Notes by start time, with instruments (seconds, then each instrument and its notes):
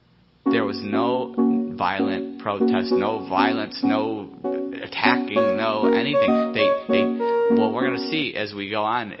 0.46 synth stab A#3 C#4 F#4
0.92 synth stab A#3 C#4 F#4
1.37 synth stab A#3 C#4 F#4
1.99 synth stab A#3 C#4 F#4
2.60 synth stab A#3 C#4 F#4
2.91 synth stab B3 C#4 F#4
3.37 synth stab B3 C#4 F#4
3.82 synth stab B3 C#4 F#4
4.44 synth stab B3 C#4 F#4
5.05 synth stab B3 C#4 F#4
5.35 synth stab A#3 C#4 F#4, soft synth lead C#5
5.82 synth stab A#3 C#4 F#4, soft synth lead A#4
6.13 soft synth lead C#5
6.27 synth stab A#3 C#4 F#4, soft synth lead D#5
6.59 soft synth lead C#5
6.88 synth stab A#3 C#4 F#4, soft synth lead C#5
7.19 soft synth lead A#4
7.50 synth stab A#3 C#4 F#4
7.81 synth stab B3 C#4 F#4